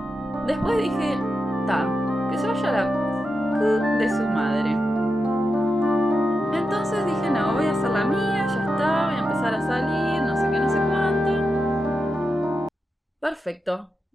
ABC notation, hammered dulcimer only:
X:1
M:11/8
L:1/8
Q:1/4=104
K:Cdor
V:1 name="Hammered dulcimer"
z D F G A2 G C D D E | z D F G A2 F C D D E | z D F G A2 G C D D E | z E F G A2 G C D D E |]